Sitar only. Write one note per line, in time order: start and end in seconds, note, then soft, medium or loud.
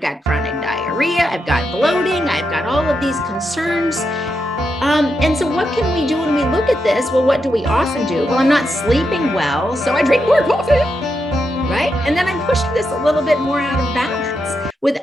0.27 1.15 A3 medium
0.57 0.86 F4 soft
0.89 1.17 F4 soft
1.50 1.82 B3 medium
1.81 2.11 A3 medium
2.11 2.74 G3 medium
2.74 3.31 F3 medium
3.04 3.32 F4 soft
3.66 3.96 G3 medium
3.96 4.60 A3 medium
4.27 4.56 F4 soft
4.57 4.88 B3 medium
4.88 5.18 D4 medium
5.19 5.50 C4 medium
5.50 5.57 B3 medium
5.58 5.64 A3 medium
5.64 5.81 B3 medium
5.81 6.29 A3 medium
6.12 6.41 F4 soft
6.27 6.42 G3 medium
6.43 7.31 A3 medium
6.74 7.02 F4 soft
7.05 7.33 F4 soft
7.65 7.81 E4 medium
7.81 7.96 C4 medium
7.96 8.10 D4 medium
8.11 8.27 B3 medium
8.28 8.43 C4 medium
8.42 8.58 E4 medium
8.58 8.73 E3 medium
8.74 8.88 G3 medium
8.89 9.03 F3 medium
9.04 9.19 A3 medium
9.19 9.34 G3 medium
9.35 9.48 F3 medium
9.73 9.79 A3 soft
9.80 10.11 G3 medium
9.80 10.08 F4 soft
10.10 10.25 G#3 medium
10.10 10.38 F4 soft
10.25 10.71 A3 medium
10.41 10.69 F4 soft
10.71 11.01 B3 medium
10.71 10.99 F4 soft
11.01 11.32 D4 medium
11.32 11.54 C4 medium
11.56 11.62 C4 medium
11.63 11.93 B3 medium
11.93 12.39 A3 medium
12.23 12.51 F4 soft
12.38 12.53 G3 medium
12.54 13.40 A3 medium
12.84 13.12 F4 soft
13.14 13.42 F4 soft
13.45 13.72 F4 soft
13.68 13.75 C4 medium
13.77 14.06 B3 medium
14.06 14.36 A3 medium
14.36 14.71 G3 medium
14.65 14.71 F4 soft